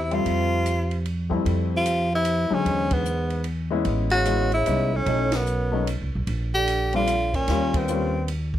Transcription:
0.00 0.23 E2 medium
0.00 0.15 E4 medium
0.05 0.14 C3 medium
0.11 1.07 C3 medium
0.11 0.63 G3 medium
0.11 0.63 A3 soft
0.11 0.63 C4 medium
0.11 1.07 F4 medium
0.11 0.64 E5 medium
0.11 ride soft
0.25 1.42 F2 medium
0.25 kick soft
0.25 ride medium
0.66 hi-hat pedal medium
0.66 ride medium
0.91 ride soft
1.06 ride soft
1.30 1.82 F2 medium
1.30 1.83 G3 medium
1.30 1.83 A3 medium
1.30 1.83 C4 medium
1.30 1.83 E4 medium
1.30 kick soft
1.45 2.48 F2 medium
1.45 kick soft
1.45 ride medium
1.74 2.11 C3 medium
1.74 2.12 F4 medium
1.86 hi-hat pedal medium
1.86 ride medium
2.13 2.54 C3 medium
2.13 2.55 E4 medium
2.25 hi-hat pedal soft
2.25 ride medium
2.50 2.92 G#2 medium
2.50 3.04 D3 medium
2.50 3.03 F#3 medium
2.50 3.03 G#3 medium
2.50 3.04 C#4 medium
2.50 2.94 C#4 medium
2.50 muted upright bass stroke soft
2.65 3.82 E2 medium
2.65 kick soft
2.65 ride medium
2.91 3.47 G#2 medium
2.91 3.47 B3 medium
2.91 kick medium
2.91 ride medium
3.05 hi-hat pedal medium
3.30 ride soft
3.44 ride medium
3.71 4.23 G#3 medium
3.71 4.24 B3 medium
3.71 4.24 C#4 medium
3.71 4.24 E4 medium
3.85 4.62 A1 medium
3.85 kick soft
3.85 ride medium
4.10 4.50 C#3 medium
4.10 4.49 F#4 medium
4.10 ride soft
4.25 4.50 G#3 medium
4.25 4.50 B3 medium
4.25 4.50 C#4 medium
4.25 4.50 E4 medium
4.25 hi-hat pedal medium
4.25 ride medium
4.52 4.96 C#3 medium
4.52 4.97 E4 medium
4.52 ride soft
4.66 5.05 C2 medium
4.66 4.90 G#3 medium
4.66 4.90 B3 medium
4.66 4.91 C#4 medium
4.66 4.91 D#4 medium
4.66 hi-hat pedal soft
4.66 ride medium
4.94 5.37 A2 medium
4.94 5.37 C#4 medium
5.06 5.97 B1 medium
5.06 5.30 F#3 medium
5.06 5.31 A3 medium
5.06 5.31 C#4 medium
5.06 5.31 D#4 medium
5.06 kick soft
5.06 ride medium
5.32 5.89 F#2 medium
5.32 snare medium
5.32 ride medium
5.36 5.89 B3 medium
5.46 hi-hat pedal soft
5.72 5.86 F#3 medium
5.72 5.86 A3 medium
5.72 5.86 C#4 medium
5.72 5.86 D#4 medium
5.87 hi-hat pedal soft
5.87 ride medium
6.01 6.14 C#2 medium
6.15 6.26 B1 medium
6.27 7.44 A#1 medium
6.27 kick soft
6.27 ride medium
6.54 6.92 D3 medium
6.54 6.91 G4 loud
6.68 hi-hat pedal soft
6.68 ride medium
6.93 7.36 D3 medium
6.93 7.07 G3 medium
6.93 7.07 C4 medium
6.93 7.07 D4 medium
6.93 7.08 F4 medium
6.93 7.36 F4 loud
6.93 ride soft
7.07 hi-hat pedal medium
7.07 ride medium
7.34 7.78 A#2 medium
7.34 7.78 C#4 medium
7.34 kick soft
7.34 ride soft
7.48 8.59 D#2 medium
7.48 7.87 G3 medium
7.48 7.88 A#3 medium
7.48 7.88 C#4 medium
7.48 7.88 F4 medium
7.48 kick soft
7.48 snare soft
7.48 ride medium
7.74 8.30 G2 medium
7.74 8.30 C4 medium
7.74 kick medium
7.74 ride medium
7.88 8.12 G3 medium
7.88 8.12 A#3 soft
7.88 8.12 C#4 medium
7.88 8.12 F4 medium
7.88 hi-hat pedal medium
8.28 ride medium
8.54 kick medium

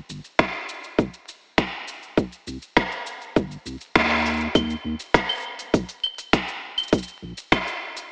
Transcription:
0.09 0.19 G1 medium
0.09 shaker medium
0.24 shaker soft
0.39 finger snap medium
0.39 kick medium
0.39 shaker soft
0.69 shaker medium
0.84 shaker soft
0.99 1.09 F1 medium
0.99 kick loud
0.99 shaker soft
1.14 shaker soft
1.29 shaker medium
1.58 finger snap medium
1.58 kick medium
1.58 shaker soft
1.88 shaker medium
2.03 shaker soft
2.17 kick medium
2.17 shaker soft
2.32 shaker soft
2.47 2.57 C2 medium
2.47 shaker medium
2.62 shaker soft
2.77 finger snap loud
2.77 kick medium
2.77 shaker soft
2.92 shaker soft
3.06 shaker medium
3.21 shaker soft
3.36 3.56 G1 medium
3.36 kick loud
3.36 shaker soft
3.51 shaker soft
3.66 3.76 C2 medium
3.66 shaker medium
3.81 shaker soft
3.96 4.47 D#2 medium
3.96 finger snap loud
3.96 kick medium
3.96 shaker soft
4.10 finger snap soft
4.10 shaker soft
4.14 shaker soft
4.18 shaker soft
4.22 shaker soft
4.26 shaker medium
4.29 shaker soft
4.33 shaker soft
4.37 shaker soft
4.41 shaker soft
4.55 4.75 D#2 loud
4.55 kick loud
4.55 open hi-hat medium
4.55 claves medium
4.55 shaker medium
4.70 shaker soft
4.84 4.94 D#2 loud
5.00 shaker medium
5.14 finger snap loud
5.14 kick loud
5.14 open hi-hat medium
5.14 shaker soft
5.29 claves medium
5.29 shaker soft
5.32 shaker soft
5.35 shaker soft
5.37 shaker soft
5.40 shaker soft
5.42 shaker soft
5.59 open hi-hat soft
5.59 shaker medium
5.74 5.84 A#1 medium
5.74 kick loud
5.74 open hi-hat medium
5.74 shaker medium
5.89 open hi-hat soft
5.89 shaker soft
6.04 claves medium
6.18 open hi-hat soft
6.18 shaker medium
6.33 finger snap loud
6.33 kick medium
6.33 open hi-hat medium
6.33 shaker medium
6.48 shaker soft
6.78 claves medium
6.78 shaker soft
6.83 shaker soft
6.88 shaker soft
6.93 kick loud
6.93 open hi-hat medium
6.93 shaker medium
6.98 shaker soft
7.03 shaker medium
7.08 shaker soft
7.22 7.32 A#1 loud
7.38 shaker medium
7.52 finger snap loud
7.52 kick loud
7.52 open hi-hat medium
7.52 claves medium
7.52 shaker medium
7.67 shaker soft
7.97 open hi-hat soft
7.97 shaker medium

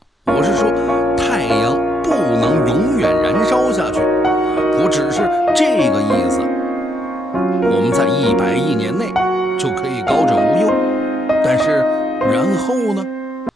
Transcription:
0.27 2.38 A#1 soft
0.27 2.38 A#2 soft
0.27 0.53 C#4 medium
0.27 0.53 F4 medium
0.27 0.53 A#4 medium
0.27 0.54 C#5 medium
0.58 0.83 C#4 medium
0.58 0.83 F4 medium
0.58 0.84 A#4 medium
0.58 0.84 C#5 medium
0.88 1.39 C#4 medium
0.88 1.40 F4 medium
0.88 1.40 A#4 medium
0.88 1.40 C#5 medium
1.50 2.01 C#4 medium
1.50 2.01 F4 medium
1.50 2.01 A#4 medium
1.50 2.02 C#5 medium
2.11 2.42 C#4 medium
2.11 2.42 F4 medium
2.11 2.41 A#4 medium
2.11 2.42 D#5 medium
2.42 4.84 A#1 medium
2.42 4.84 A#2 medium
2.42 2.93 D#4 medium
2.42 2.93 F#4 medium
2.42 2.93 A#4 medium
2.42 2.94 C#5 medium
3.03 3.29 D#4 medium
3.03 3.29 F#4 medium
3.03 3.29 A#4 medium
3.03 3.29 D#5 medium
3.34 3.85 D#4 medium
3.34 3.85 F#4 medium
3.34 3.86 A#4 medium
3.34 3.86 D#5 medium
3.96 4.47 D#4 medium
3.96 4.26 F#4 medium
3.96 4.47 A#4 medium
3.96 4.47 C#5 medium
4.25 4.55 F#4 medium
4.25 5.20 F#5 medium
4.57 5.08 D#4 medium
4.57 5.08 F#4 medium
4.57 5.08 A#4 medium
4.57 5.08 D#5 medium
5.17 5.47 F4 medium
5.17 5.49 F5 medium
5.48 5.78 D#4 medium
5.48 5.80 D#5 medium
5.79 6.09 C#4 medium
5.79 6.11 C#5 medium
6.10 6.99 A#3 soft
6.10 7.61 C4 medium
6.10 6.99 C#4 soft
6.10 7.00 F4 medium
6.10 7.68 C5 medium
7.34 8.21 F#3 soft
7.34 7.94 C#4 soft
7.34 8.22 F4 soft
7.62 7.93 A#3 medium
7.62 7.95 A#4 medium
7.92 8.24 C#4 medium
7.92 8.25 C#5 medium
8.23 8.53 F#3 soft
8.23 9.14 A#3 medium
8.23 8.53 C#4 soft
8.23 8.53 F4 soft
8.23 9.19 A#4 medium
9.16 10.06 F#4 medium
9.16 10.11 F#5 medium
10.07 10.50 G#3 soft
10.07 10.50 C4 soft
10.07 10.40 D#4 medium
10.07 10.38 F4 medium
10.07 10.40 F5 medium
10.37 10.48 D#4 medium
10.37 10.45 D#5 medium
10.68 11.29 C4 medium
10.68 11.33 C5 medium
11.29 11.61 D#4 medium
11.29 11.59 D#5 medium
11.60 12.25 D#5 medium
11.64 12.21 D#4 medium
12.21 13.49 C5 medium
12.25 13.45 C4 medium

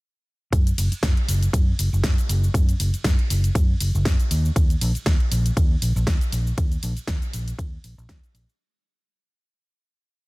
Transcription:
0.53 0.70 F#2 loud
0.53 kick loud
0.53 closed hi-hat medium
0.53 ride medium
0.53 shaker soft
0.67 closed hi-hat medium
0.67 shaker soft
0.78 0.87 F#1 loud
0.78 open hi-hat loud
0.78 ride medium
0.78 shaker medium
0.92 muted fingered electric bass stroke soft
0.92 closed hi-hat soft
0.92 shaker soft
1.03 1.12 F#2 medium
1.03 kick loud
1.03 snare loud
1.03 closed hi-hat medium
1.03 ride medium
1.03 shaker soft
1.17 closed hi-hat soft
1.28 1.46 F#1 medium
1.28 open hi-hat loud
1.28 ride medium
1.28 shaker medium
1.43 closed hi-hat medium
1.43 shaker soft
1.53 1.71 F#2 loud
1.53 kick loud
1.53 closed hi-hat medium
1.53 ride medium
1.53 shaker soft
1.79 1.88 F#1 medium
1.79 open hi-hat loud
1.79 ride medium
1.79 shaker medium
1.93 2.00 F#1 medium
1.93 shaker soft
2.04 2.13 F#2 loud
2.04 kick loud
2.04 snare loud
2.04 closed hi-hat medium
2.04 ride medium
2.04 shaker soft
2.18 closed hi-hat soft
2.18 shaker soft
2.29 2.47 F#1 loud
2.29 open hi-hat loud
2.29 ride medium
2.29 shaker medium
2.44 shaker soft
2.54 2.72 F#2 loud
2.54 kick loud
2.54 closed hi-hat medium
2.54 ride medium
2.54 shaker soft
2.69 closed hi-hat medium
2.69 shaker soft
2.80 2.89 F#1 loud
2.80 open hi-hat loud
2.80 ride medium
2.80 shaker medium
2.94 muted fingered electric bass stroke soft
2.94 closed hi-hat soft
2.94 shaker soft
3.04 3.14 F#2 medium
3.04 kick loud
3.04 snare loud
3.04 closed hi-hat medium
3.04 ride medium
3.04 shaker soft
3.19 closed hi-hat soft
3.30 3.48 F#1 medium
3.30 open hi-hat loud
3.30 ride medium
3.30 shaker medium
3.44 closed hi-hat medium
3.44 shaker soft
3.55 3.73 F#2 loud
3.55 kick loud
3.55 closed hi-hat medium
3.55 ride medium
3.55 shaker soft
3.81 3.90 F#1 medium
3.81 open hi-hat loud
3.81 ride medium
3.81 shaker medium
3.95 4.02 F#1 medium
3.95 shaker soft
4.05 4.15 F#2 loud
4.05 kick loud
4.05 snare loud
4.05 closed hi-hat medium
4.05 ride medium
4.05 shaker soft
4.20 closed hi-hat soft
4.20 shaker soft
4.31 4.48 D#2 loud
4.31 open hi-hat loud
4.31 ride medium
4.31 shaker medium
4.45 shaker soft
4.56 4.74 D#2 loud
4.56 kick loud
4.56 closed hi-hat medium
4.56 ride medium
4.56 shaker soft
4.70 closed hi-hat medium
4.70 shaker soft
4.81 4.91 A#1 loud
4.81 open hi-hat loud
4.81 ride medium
4.81 shaker medium
4.95 muted fingered electric bass stroke soft
4.95 closed hi-hat soft
4.95 shaker soft
5.06 5.16 D#2 medium
5.06 kick loud
5.06 snare loud
5.06 closed hi-hat medium
5.06 ride medium
5.06 shaker soft
5.20 closed hi-hat soft
5.32 5.49 A#1 medium
5.32 open hi-hat loud
5.32 ride medium
5.32 shaker medium
5.46 closed hi-hat medium
5.46 shaker soft
5.57 5.74 D#2 loud
5.57 kick loud
5.57 closed hi-hat medium
5.57 ride medium
5.57 shaker soft
5.82 5.91 A#1 medium
5.82 open hi-hat loud
5.82 ride medium
5.82 shaker medium
5.96 6.03 A#1 medium
5.96 shaker soft
6.07 6.17 D#2 loud
6.07 kick loud
6.07 snare loud
6.07 closed hi-hat medium
6.07 ride medium
6.07 shaker soft
6.21 closed hi-hat soft
6.21 shaker soft
6.32 6.50 A#1 loud
6.32 open hi-hat loud
6.32 ride medium
6.32 shaker medium
6.47 shaker soft
6.58 6.75 D#2 loud
6.58 kick loud
6.58 closed hi-hat medium
6.58 ride medium
6.58 shaker soft
6.72 closed hi-hat soft
6.72 shaker soft
6.83 6.92 A#1 loud
6.83 open hi-hat loud
6.83 ride medium
6.83 shaker medium
6.97 muted fingered electric bass stroke soft
6.97 closed hi-hat soft
6.97 shaker soft
7.07 7.17 D#2 medium
7.07 kick loud
7.07 snare loud
7.07 closed hi-hat medium
7.07 ride medium
7.07 shaker soft
7.22 closed hi-hat soft
7.22 shaker soft
7.33 7.51 A#1 medium
7.33 open hi-hat loud
7.33 ride medium
7.33 shaker medium
7.48 closed hi-hat medium
7.48 shaker soft
7.59 7.76 D#2 loud
7.59 kick loud
7.59 closed hi-hat medium
7.59 ride medium
7.59 shaker soft
7.84 7.93 A#1 medium
7.84 open hi-hat loud
7.84 ride medium
7.84 shaker medium
7.98 8.05 A#1 medium
7.98 shaker soft
8.09 8.18 D#2 medium
8.09 kick loud
8.09 snare loud
8.09 closed hi-hat medium
8.09 ride medium
8.09 shaker soft
8.23 closed hi-hat soft
8.23 shaker soft
8.34 8.44 A#1 loud
8.34 open hi-hat loud
8.34 ride medium
8.34 shaker medium
8.49 shaker soft

